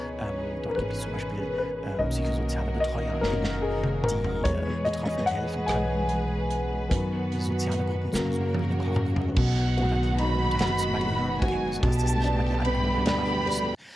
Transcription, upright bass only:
Already playing: C#2
0.78 G#1
1.99 B1
3.23 F#1
4.45 E2
5.68 B1
6.91 F#2
8.14 F#2
9.37 B1
10.60 F#1
11.83 B1
13.06 D2

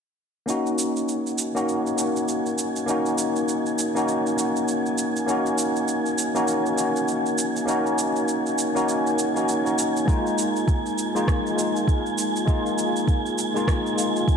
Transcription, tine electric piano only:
0.46 A#3 C#4 D#4 F#4
1.55 A#3 C#4 D#4 F#4
1.96 A#3 C#4 D#4
2.00 F#4
2.86 A#3 C#4 D#4
2.90 F#4
3.95 A#3 C#4 D#4 F#4
4.36 A#3 C#4 D#4
4.40 F#4
5.26 A#3 C#4 D#4 F#4
6.34 A#3 C#4 D#4 F#4
6.76 A#3 C#4 D#4
6.80 F#4
7.66 A#3 C#4 D#4
7.70 F#4
8.75 A#3 C#4 D#4 F#4
9.35 A#3 C#4 D#4 F#4
9.64 A#3 C#4 D#4 F#4
10.05 G#3 A#3 D#4 F4
11.15 G#3 A#3 D#4 F4
11.56 G#3 A#3 D#4
11.60 F4
12.46 G#3 A#3 D#4 F4
13.54 G#3 A#3 D#4 F4
13.96 G#3 A#3 D#4 F4

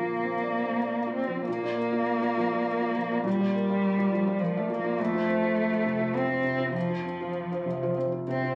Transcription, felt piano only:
Already playing: A#2 F3
0.01 F4
0.23 C4
0.43 D5
0.64 C4
0.85 D5
1.06 F4
1.28 F3
1.48 A#2
1.63 F4 D5
1.77 A#3
1.92 F4 D5
2.22 F4 D5
2.37 F3
2.52 F4 D5
2.67 A#3
2.82 F4 D5
2.96 F3
3.11 F4 D5
3.25 A#2
3.40 F4 D5
3.55 A#3
3.69 F4 D5
3.98 F4 D5
4.12 F3
4.27 F4 D5
4.42 A#3
4.57 F4 D5
4.70 F3
4.84 F4 D5
4.99 F2
5.13 F4 C5
5.28 C4
5.42 F4 C5
5.72 F4 C5
5.85 C3
5.99 F4 C5
6.15 C4
6.29 F4 C5
6.44 C3
6.58 F4 C5
6.73 F2
6.89 F4 C5
7.04 C4
7.20 F4 C5
7.52 F4 C5
7.66 C3
7.83 F4 C5
7.97 C4
8.12 F4 C5
8.28 C3
8.43 F4 C5

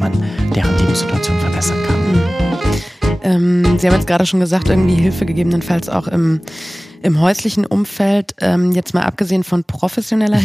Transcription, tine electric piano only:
0.02 F3 A#3 D#4 G#4
0.63 F3 A#3 D#4 G#4
1.90 F3 A#3 D#4 G#4
2.40 F3 A#3 D#4 F4
2.67 G#3 C4 D#4
3.04 G#3 C4 D#4
3.67 G#3 C4 D#4
3.92 G#3 C4 D#4
4.65 F3 A#3 D#4 G#4

